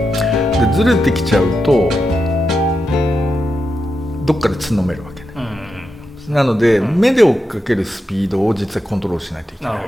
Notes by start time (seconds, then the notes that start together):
Already playing: A1 A3 C#4 G4 C#5
0.13 E5, cross-stick, closed hi-hat
0.32 C#4 G4 A#4, kick, closed hi-hat
0.52 E2 E3 G5, kick, cross-stick, closed hi-hat
0.72 closed hi-hat
0.91 C#4 G4 A#4, closed hi-hat
1.11 kick, closed hi-hat
1.31 A1 A3 C#4 G4 A#4, kick, cross-stick, closed hi-hat
1.51 D5, closed hi-hat
1.70 C#5, closed hi-hat
1.90 C#4 G4 A#4, kick, cross-stick, closed hi-hat
2.09 E2 E3 E5, kick, closed hi-hat
2.29 closed hi-hat
2.48 C#4 G4 A#4 G5, cross-stick, closed hi-hat
2.69 kick, closed hi-hat
2.87 D2 D3 C4
2.92 F4 A4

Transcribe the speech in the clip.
でずれてきちゃうとどっかでつんのめるわけね。うんなので、うん。目で追っかけるスピードを実はコントロールしないといけなわけ。